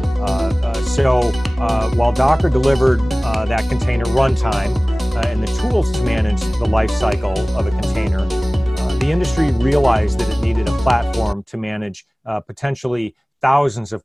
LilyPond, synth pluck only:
\new Staff \with { instrumentName = "Synth pluck" } { \time 4/4 \key fis \phrygian \tempo 4 = 127 <b b'>16 <b' b''>16 <fis' fis''>16 <b b'>16 <b' b''>16 <fis' fis''>16 <b b'>16 <b' b''>16 <fis' fis''>16 <b b'>16 <b' b''>16 <fis' fis''>16 <b b'>16 <b' b''>16 <fis' fis''>16 <b b'>16 | <b' b''>16 <fis' fis''>16 <b b'>16 <b' b''>16 <fis' fis''>16 <b b'>16 <b' b''>16 <fis' fis''>16 <b b'>16 <b' b''>16 <fis' fis''>16 <b b'>16 <b' b''>16 <fis' fis''>16 <b b'>16 <b' b''>16 | <fis' fis''>16 <b b'>16 <b' b''>16 <fis' fis''>16 <b b'>16 <b' b''>16 <fis' fis''>16 <b b'>16 <b' b''>16 <fis' fis''>16 <b b'>16 <b' b''>16 <fis' fis''>16 <b b'>16 <b' b''>16 <fis' fis''>16 | <b b'>16 <b' b''>16 <fis' fis''>16 <b b'>16 <b' b''>16 <fis' fis''>16 <b b'>16 <b' b''>16 <fis' fis''>16 <b b'>16 <b' b''>16 <fis' fis''>16 <b b'>16 <b' b''>16 <fis' fis''>16 <b b'>16 |
<a a'>16 <a' a''>16 <cis' cis''>16 <a a'>16 <a' a''>16 <cis' cis''>16 <a a'>16 <a' a''>16 <cis' cis''>16 <a a'>16 <a' a''>16 <cis' cis''>16 <a a'>16 <a' a''>16 <cis' cis''>16 <a a'>16 | <a' a''>16 <cis' cis''>16 <a a'>16 <a' a''>16 <cis' cis''>16 <a a'>16 <a' a''>16 <cis' cis''>16 <a a'>16 <a' a''>16 <cis' cis''>16 <a a'>16 a'16 <cis' cis''>16 <a a'>16 <a' a''>16 | }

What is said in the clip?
Uh, uh, so uh, while Docker delivered that container runtime Uh, and the tools to manage the life cycle of a container, uh, the industry realized that it needed a platform to manage uh, potentially thousands of